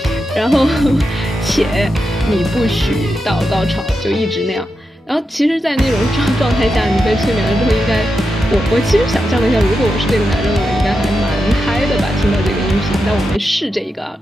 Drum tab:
CC |----------------|----------------|x---------------|x-x-x-x-x-x-x-x-|
HH |o-o-o-o-o-o-o-o-|o-o-o-o-o-o-o-o-|----------------|----------------|
SD |----o-------o---|----o-------o---|----------------|----o-------o---|
FT |----------------|----------------|----------------|----------------|
BD |o-------o-------|o-o----o--------|o---------------|o-----ooo-o-----|

CC |x-x-x-x-x-x-x-x-|x-x-x-x-x-x-x-x-|x-x-x-x-x-x-x---|
HH |----------------|----------------|----------------|
SD |----o-------o---|----o-------o---|----o-------o-o-|
FT |----------------|----------------|---------------o|
BD |o-----ooo-o-----|o-----ooo-o-----|o-----ooo-o-----|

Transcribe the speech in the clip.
然后且你不许到高潮，就一直那样。然后其实，在那种状 状态下，你被催眠了之后，应该我我其实想象了一下，如果我是这个男人，我应该还蛮嗨的吧？听到这个音频，但我没试这一个。